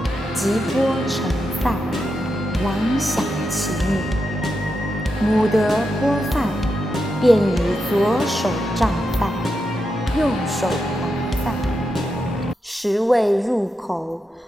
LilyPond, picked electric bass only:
\new Staff \with { instrumentName = "Picked electric bass" } { \clef bass \time 4/4 \key aes \major \tempo 4 = 96 f,,8 f,,8 f,,4 f,,8 f,,8 f,,8 g,,8 | aes,,8 aes,,8 ees,8 aes,,8 ees,8 aes,,8 aes,,4 | aes,,8 aes,,8 aes,,4 aes,,8 aes,,8 aes,,8 aes,,8 | bes,,8 bes,,8 f,8 bes,,8 f,,8 bes,,8 bes,,4 |
f,,8 f,,8 f,,4 f,,8 f,,8 f,,8 a,,8 | }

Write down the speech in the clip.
即波成饭，王享其母。母得波饭，便以左手胀饭，右手团饭，食未入口，